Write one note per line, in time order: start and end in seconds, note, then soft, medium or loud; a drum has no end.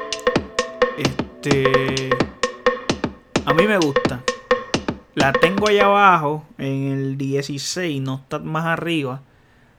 0.00 1.01 A4 medium
0.00 1.01 E5 medium
0.00 0.35 C6 medium
0.12 open hi-hat medium
0.27 cross-stick medium
0.35 1.97 B3 medium
0.35 kick loud
0.59 1.97 F#4 medium
0.59 cross-stick soft
0.59 open hi-hat medium
0.82 cross-stick loud
1.05 kick medium
1.05 open hi-hat medium
1.09 1.97 D5 medium
1.19 kick medium
1.51 kick loud
1.51 open hi-hat loud
1.65 cross-stick medium
1.74 cross-stick loud
1.88 kick medium
1.97 2.20 C4 medium
1.97 open hi-hat medium
2.10 2.20 G4 medium
2.10 2.20 D#5 medium
2.10 cross-stick medium
2.20 kick loud
2.43 cross-stick medium
2.43 open hi-hat loud
2.66 cross-stick loud
2.89 kick loud
2.89 open hi-hat medium
3.04 kick medium
3.36 kick loud
3.36 open hi-hat loud
3.50 cross-stick medium
3.59 cross-stick loud
3.82 open hi-hat medium
3.96 cross-stick medium
4.05 kick loud
4.28 cross-stick soft
4.28 open hi-hat medium
4.51 cross-stick loud
4.74 kick medium
4.74 open hi-hat medium
4.88 kick medium
5.20 kick medium
5.20 open hi-hat loud
5.34 cross-stick medium
5.43 cross-stick loud
5.58 kick medium
5.66 open hi-hat medium
5.81 cross-stick medium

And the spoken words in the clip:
Este. A mí me gusta. la tengo allá abajo en el 16, no está más arriba.